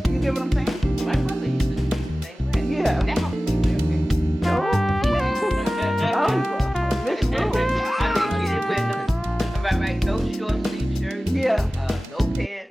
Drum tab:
RD |x-xxx-xxx-x-x-x-|x-x-x-xxx-x-----|xx-xxx-xxx-xxx-x|xx-xxx-xxx-xxx-x|
HH |--p---p---p---p-|--p---p---p---p-|p-p-p-p-p-p-p-p-|p-p-p-p-p-p-p-p-|
SD |-o--o-oo---oo---|----o--o----o---|----o-------o---|-o--o-------o---|
T1 |----------------|-------------o--|----------------|----------------|
T2 |----------------|--------------o-|----------------|----------------|
FT |----------------|---------------o|----------------|----------------|
BD |o--o-o-o--o-----|o--o---o--o-----|o--o------o---o-|---o------o--oo-|

RD |xx-xxx-xxx-xxx-x|
HH |p-p-p-p-p-p-p-p-|
SD |-o--o-------o---|
T1 |----------------|
T2 |----------------|
FT |----------------|
BD |o--o------o---o-|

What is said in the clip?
You get what I'm saying? My mother used to be the same way. Yeah. Now she wear pants. Oh, Mhm. I'm Miss Rude. I mean, she didn't wear no, no- right, right, no short sleeve shirts, Yeah, uh, no pants.